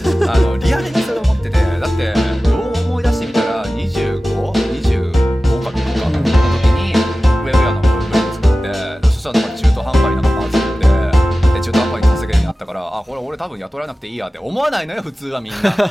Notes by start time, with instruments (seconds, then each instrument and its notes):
0.04 fingered electric bass F2, grand piano A#3 F4 G4, closed hi-hat
0.33 fingered electric bass C2, grand piano C4 F4 A#4, kick, closed hi-hat
0.63 fingered electric bass C3, grand piano C4 F4 A#4, kick, closed hi-hat
0.81 snare
0.94 grand piano C5, snare, closed hi-hat
1.09 grand piano D5
1.23 fingered electric bass C2, grand piano C5, kick, closed hi-hat
1.39 fingered electric bass G1, grand piano A#4
1.53 fingered electric bass F1, grand piano E4 F4 A4, kick, closed hi-hat
1.83 fingered electric bass F1, grand piano E4 F4 A4, closed hi-hat
2.13 fingered electric bass C2, grand piano E4 F4 A4, snare, closed hi-hat
2.30 snare
2.44 fingered electric bass A#1, grand piano A#3 D4 G#4, kick, closed hi-hat
2.51 grand piano A4
2.74 fingered electric bass F2, closed hi-hat
3.04 fingered electric bass A#2, grand piano A#3 D4 A4, kick, closed hi-hat
3.20 snare
3.34 grand piano A#3 D4 A4, snare, closed hi-hat
3.64 fingered electric bass A#1, grand piano A#3 D4 A#4, closed hi-hat
3.80 fingered electric bass F1
3.94 fingered electric bass G1, grand piano A#3 F4 G4, closed hi-hat
4.23 fingered electric bass G1, grand piano A#3 F4 G4, closed hi-hat
4.54 fingered electric bass A#1, grand piano A#3 F4 G4, snare, closed hi-hat
4.70 snare
4.84 fingered electric bass F2, grand piano A#3 F4 G4, kick, closed hi-hat
5.14 fingered electric bass C2, grand piano C4 F4 A#4, kick, closed hi-hat
5.44 fingered electric bass C3, grand piano C4 F4 A#4, kick, closed hi-hat
5.60 snare
5.74 fingered electric bass C2, grand piano A5, snare
5.85 grand piano F5, snare
5.95 snare
6.03 fingered electric bass E2, grand piano D5
6.14 floor tom
6.19 grand piano C5
6.25 snare
6.33 fingered electric bass F1, grand piano C4 F4 A4 C5, kick, crash
6.50 snare
6.63 grand piano C4 F4 A4 C5, kick, closed hi-hat
6.94 grand piano C4 F4 A4 C5, snare, closed hi-hat
7.09 snare
7.23 fingered electric bass A1, grand piano C4 F4 A4 C5, kick, closed hi-hat
7.53 fingered electric bass G1, grand piano C4 F4 A4 C5, kick, closed hi-hat
7.83 grand piano C4 F4 A4 C5, kick, closed hi-hat
7.99 fingered electric bass A1, snare
8.12 grand piano C4 F4 A4 C5, snare, closed hi-hat
8.43 fingered electric bass G1, grand piano B3 D4 G4 A4, kick, closed hi-hat
8.50 grand piano B4
8.74 closed hi-hat
9.03 kick, closed hi-hat
9.34 snare, closed hi-hat
9.48 grand piano F5
9.64 fingered electric bass B1, grand piano G5, kick, closed hi-hat
9.79 grand piano D5
9.93 fingered electric bass C2, grand piano C4 E4 G4 C5, kick, closed hi-hat
10.23 grand piano C4 E4 G4 C5, kick, closed hi-hat
10.38 fingered electric bass A#1, snare
10.53 grand piano C4 E4 G4 C5, snare, closed hi-hat
10.83 fingered electric bass C2, grand piano C4 E4 G4 C5, kick, closed hi-hat
11.13 fingered electric bass F1, grand piano C4 F4 A4 C5, kick, closed hi-hat
11.30 snare
11.43 grand piano C4 F4 A4 C5, kick, closed hi-hat
11.73 grand piano C4 F4 A4 C5, snare, closed hi-hat
12.02 fingered electric bass A#1, grand piano C4 F4 A4 C5, kick, closed hi-hat
12.32 fingered electric bass A1, grand piano F5, kick, closed hi-hat
12.48 grand piano G5